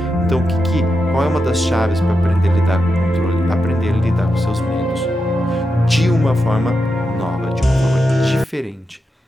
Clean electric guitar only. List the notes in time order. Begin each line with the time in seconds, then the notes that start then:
Already playing: D3 C4 F4 C5
0.13 F3
0.36 E4
0.59 C5
0.84 C4
1.07 C5
1.31 E4
1.54 C4
1.78 E4
2.01 F3
2.25 E4
2.48 C5
2.71 C4
2.94 C5
3.17 E4
3.40 C4
3.64 E4
3.87 A#2
4.11 F4
4.35 C5
4.58 C#4
4.81 C5
5.05 F4
5.28 C#4
5.52 F4
5.75 A#2
5.98 F4
6.21 C5
6.46 C#4
6.68 C5
6.92 F4
7.15 C#4
7.38 F4
7.62 C3
8.09 E4